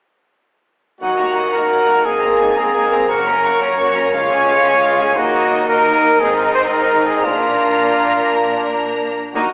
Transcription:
1.01 1.33 D#2 soft
1.01 2.02 D#2 soft
1.01 1.17 F#3 soft
1.01 4.11 A#3 soft
1.01 1.18 D#4 soft
1.01 2.02 D#4 soft
1.01 1.49 F#4 soft
1.01 1.17 F#5 soft
1.18 1.36 A#3 soft
1.18 1.35 F#4 soft
1.18 1.36 A#5 soft
1.35 1.53 F#3 soft
1.35 1.53 D#4 soft
1.35 1.53 F#5 soft
1.53 1.71 A#3 soft
1.53 1.71 F#4 soft
1.53 2.07 A#4 soft
1.53 1.71 A#5 soft
1.70 1.87 F#3 soft
1.70 1.86 D#4 soft
1.70 1.87 F#5 soft
1.87 2.03 A#3 soft
1.87 2.05 F#4 soft
1.87 2.05 A#5 soft
2.04 2.38 G#1 soft
2.04 3.10 G#2 soft
2.04 2.21 A#3 soft
2.04 3.10 C4 soft
2.04 2.21 D#4 soft
2.04 2.56 G#4 soft
2.04 2.21 G#5 soft
2.21 2.40 A#3 soft
2.21 2.40 C4 soft
2.21 2.39 A#5 soft
2.39 2.58 A#3 soft
2.39 2.58 D#4 soft
2.39 2.57 G#5 soft
2.57 2.74 A#3 soft
2.57 2.75 C4 soft
2.57 3.08 G#4 soft
2.57 2.75 A#5 soft
2.75 2.92 A#3 soft
2.75 2.91 D#4 soft
2.75 2.91 G#5 soft
2.92 3.09 A#3 soft
2.92 3.10 C4 soft
2.92 3.10 A#5 soft
3.09 3.42 F#1 soft
3.09 4.12 F#2 soft
3.09 3.26 A#3 soft
3.09 4.12 C#4 soft
3.09 3.26 F#4 soft
3.09 3.61 A#4 medium
3.09 3.26 C#6 soft
3.27 3.44 C#4 soft
3.27 3.45 A#4 soft
3.27 3.45 A#5 soft
3.44 3.62 A#3 soft
3.44 3.62 F#4 soft
3.44 3.62 C#6 soft
3.62 3.80 C#4 soft
3.62 3.80 A#4 soft
3.62 5.19 C#5 medium
3.62 3.79 A#5 soft
3.79 3.95 A#3 soft
3.79 3.96 F#4 soft
3.79 3.95 C#6 soft
3.95 4.13 C#4 soft
3.95 4.15 A#4 soft
3.95 4.14 A#5 soft
4.14 5.17 C#2 soft
4.14 4.46 C#2 soft
4.14 4.30 G#3 soft
4.14 5.17 G#3 soft
4.14 5.17 F4 soft
4.14 4.31 F4 soft
4.14 4.30 F5 soft
4.30 4.48 C#4 soft
4.30 4.49 G#4 soft
4.30 4.49 G#5 soft
4.49 4.66 G#3 soft
4.49 4.66 F4 soft
4.49 4.66 F5 soft
4.65 4.83 C#4 soft
4.65 4.83 G#4 soft
4.65 4.83 G#5 soft
4.82 4.98 G#3 soft
4.82 4.99 F4 soft
4.82 4.98 F5 soft
5.00 5.17 C#4 soft
5.00 5.17 G#4 soft
5.00 5.17 G#5 soft
5.17 6.17 D#2 soft
5.17 5.50 D#2 soft
5.17 5.65 A#3 soft
5.17 5.66 A#3 soft
5.17 5.65 D#4 soft
5.17 5.67 D#4 soft
5.17 5.68 F#4 medium
5.17 5.66 D#5 soft
5.68 6.20 A#3 soft
5.68 6.20 D#4 soft
5.68 6.22 A#4 medium
5.68 6.19 D#5 soft
6.20 6.52 G#1 soft
6.20 7.25 G#2 soft
6.20 7.25 C4 soft
6.20 7.23 D#4 soft
6.20 6.36 G#4 medium
6.20 7.23 D#5 soft
6.37 6.53 A#4 medium
6.54 6.62 C5 medium
6.72 7.08 A#4 medium
7.06 7.26 G#4 medium
7.24 7.57 A#1 soft
7.24 9.17 A#2 soft
7.24 9.13 A#3 soft
7.24 9.17 A#3 soft
7.24 9.13 D4 soft
7.24 9.17 D4 soft
7.24 8.82 F4 medium
7.24 9.13 A#5 soft
9.34 9.50 D#2 soft
9.34 9.42 D#2 soft
9.34 9.51 A#3 soft
9.34 9.53 A#3 soft
9.34 9.53 D#4 soft
9.34 9.52 D#4 soft
9.34 9.53 F#4 soft
9.34 9.53 A#5 soft

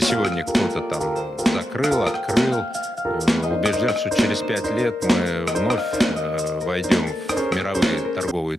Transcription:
0.02 0.08 F4 medium
0.02 0.08 F#4 medium
0.02 0.08 C#5 medium
0.02 snare medium
0.02 closed hi-hat medium
0.02 cabasa medium
0.09 0.22 F4 medium
0.09 0.22 G4 medium
0.09 0.22 A4 medium
0.09 0.22 A#4 medium
0.09 1.76 F5 medium
0.09 cabasa medium
0.25 cross-stick medium
0.25 cabasa soft
0.32 cross-stick soft
0.47 0.99 F4 medium
0.47 0.99 G4 medium
0.47 0.99 A4 medium
0.47 0.99 A#4 medium
0.47 cabasa medium
0.54 snare loud
0.54 cabasa medium
0.70 cabasa soft
0.78 2.62 D5 medium
0.93 cabasa medium
1.00 1.18 F4 medium
1.00 1.18 G4 medium
1.00 1.18 A4 medium
1.00 1.18 A#4 loud
1.00 cabasa medium
1.16 1.45 C5 medium
1.16 cabasa soft
1.38 1.50 F4 medium
1.38 1.50 G4 medium
1.38 1.50 A4 medium
1.38 1.50 A#4 medium
1.38 cabasa medium
1.46 3.44 C5 medium
1.46 snare loud
1.46 cabasa medium
1.61 cabasa soft
1.83 2.51 F5 medium
1.83 cross-stick medium
1.83 cabasa medium
1.91 2.09 F4 medium
1.91 2.09 G4 medium
1.91 2.09 A4 medium
1.91 2.09 A#4 loud
1.91 cabasa medium
2.07 cross-stick medium
2.07 cabasa soft
2.14 3.69 G5 medium
2.14 cross-stick soft
2.29 2.41 F4 medium
2.29 2.41 G4 medium
2.29 2.41 A4 medium
2.29 2.41 A#4 medium
2.29 cabasa medium
2.36 snare loud
2.36 cabasa medium
2.52 2.74 F5 medium
2.52 cabasa soft
2.74 2.97 F5 medium
2.74 cabasa medium
2.83 cabasa medium
2.97 4.64 F5 medium
2.97 cabasa soft
3.05 3.17 F4 medium
3.05 3.17 G4 medium
3.05 3.17 A4 medium
3.05 3.17 A#4 medium
3.21 cabasa medium
3.28 snare loud
3.28 cabasa medium
3.43 3.73 D#5 medium
3.43 cabasa soft
3.50 3.63 D4 medium
3.50 3.63 D#4 medium
3.50 3.63 A#4 medium
3.50 3.63 C5 medium
3.65 cross-stick medium
3.65 cabasa medium
3.73 3.85 D4 medium
3.73 3.85 D#4 medium
3.73 3.85 A#4 medium
3.73 3.85 C5 medium
3.73 5.47 D#5 medium
3.73 cabasa medium
3.88 cross-stick medium
3.88 cabasa soft
3.96 cross-stick soft
4.11 4.62 D4 medium
4.11 4.62 D#4 medium
4.11 4.62 A#4 medium
4.11 4.62 C5 medium
4.11 cabasa medium
4.19 snare loud
4.19 cabasa medium
4.34 cabasa soft
4.41 6.38 C5 medium
4.56 cabasa medium
4.64 4.81 D4 medium
4.64 4.81 D#4 medium
4.64 4.81 A#4 medium
4.64 4.81 C5 loud
4.64 cabasa medium
4.78 5.09 A#4 medium
4.78 cabasa soft
5.02 5.14 D4 medium
5.02 5.14 D#4 medium
5.02 5.14 A#4 medium
5.02 5.14 C5 medium
5.02 cabasa medium
5.09 6.61 A#4 medium
5.09 snare loud
5.09 cabasa medium
5.26 cabasa soft
5.47 6.15 D#5 medium
5.47 cross-stick medium
5.47 cabasa medium
5.55 5.72 D4 medium
5.55 5.72 D#4 medium
5.55 5.72 A#4 medium
5.55 5.72 C5 loud
5.55 cabasa medium
5.70 cross-stick medium
5.70 cabasa soft
5.78 7.44 F5 medium
5.78 cross-stick soft
5.93 6.05 D4 medium
5.93 6.05 D#4 medium
5.93 6.05 A#4 medium
5.93 6.05 C5 medium
5.93 cabasa medium
6.01 snare loud
6.01 cabasa medium
6.16 7.94 D#5 medium
6.16 cabasa soft
6.38 7.43 C5 medium
6.38 cabasa medium
6.46 cabasa medium
6.61 7.12 A#4 medium
6.61 cabasa soft
6.83 6.96 D4 medium
6.83 6.96 D#4 medium
6.83 6.96 A#4 medium
6.83 6.96 C5 medium
6.83 cabasa medium
6.91 snare loud
6.91 cabasa medium
7.06 8.11 A4 medium
7.06 cabasa soft
7.29 7.35 D4 medium
7.29 7.35 D#4 medium
7.29 7.35 A#4 medium
7.29 7.35 C5 medium
7.29 cross-stick medium
7.29 cabasa medium
7.37 7.49 C#4 medium
7.37 7.49 G#4 medium
7.37 7.49 A#4 medium
7.37 7.49 C5 medium
7.37 8.31 C#5 medium
7.37 cabasa medium
7.52 cross-stick medium
7.52 cabasa soft
7.60 cross-stick soft
7.75 8.26 C#4 medium
7.75 8.26 G#4 medium
7.75 8.26 A#4 medium
7.75 8.26 C5 loud
7.75 cabasa medium
7.82 snare loud
7.82 cabasa medium
7.97 cabasa soft
8.05 8.31 A#4 medium
8.21 cabasa medium
8.28 8.31 C#4 medium
8.28 8.31 G#4 medium
8.28 8.31 A#4 medium
8.28 8.31 C5 loud
8.28 cabasa medium

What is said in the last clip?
сегодня кто-то там закрыл, открыл, Э, убежден, что через пять лет мы вновь э, войдем в мировые торговые